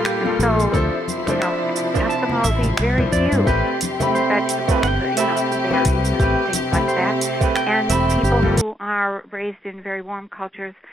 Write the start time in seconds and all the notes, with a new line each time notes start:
Already playing: A#2 G3 A#3 F4 A4 C6
0.05 G4, finger snap, cabasa
0.24 G3 A#3 F4 A4, high conga
0.39 A#1, cabasa
0.60 cabasa
0.72 D2 C3 F3 D4 E4 A4 C5, kick, cabasa
1.08 high conga, cabasa
1.26 F3 D4 E4 C5, finger snap, high conga, low conga, cabasa
1.42 E5, finger snap, cabasa
1.76 cabasa
1.94 F3 D4 E4 C5, kick, cabasa
2.09 A5, cabasa
2.29 low conga
2.44 A1 E5, kick, cabasa
2.63 low conga, cabasa
2.77 C2, finger snap, cabasa
2.97 F3 D4 E4 C5, kick, high conga
3.12 F2 D5, kick, cabasa
3.32 G2, cabasa
3.46 A1 C3 A3 C4 G4 B4, kick, cabasa
3.81 closed hi-hat, high conga, cabasa
4.00 A3 C4 G4 B5, high conga, low conga, cabasa
4.15 C5, cabasa
4.49 closed hi-hat, cabasa
4.68 A3 C4 G4 B4, kick, cabasa
4.83 G1 G5, finger snap, cabasa
5.17 A3 C4 G4 E5 B5, closed hi-hat, cabasa
5.37 cabasa
5.52 G4, cabasa
5.70 A3 C4 G4 B4, high conga
5.85 C2, kick, closed hi-hat, cabasa
6.05 cabasa
6.20 A1 A3 C4 G4 B4, kick, cabasa
6.53 closed hi-hat, high conga, cabasa
6.72 A3 C4 G4 B5, kick, high conga, low conga, cabasa
6.88 C5, cabasa
7.21 closed hi-hat, cabasa
7.41 A3 C4 G4 B4, kick, cabasa
7.56 G5, finger snap, cabasa
7.89 E1 A3 C4 G4 E5 B5, closed hi-hat, cabasa
8.10 cabasa
8.23 G1 G4, cabasa
8.42 G3 A#3 F4 A4, kick, high conga
8.57 kick, closed hi-hat, cabasa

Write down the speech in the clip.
And so, you know, Eskimos eat very few vegetables, uh, you know, some berries and things like that. And people who are raised in very warm cultures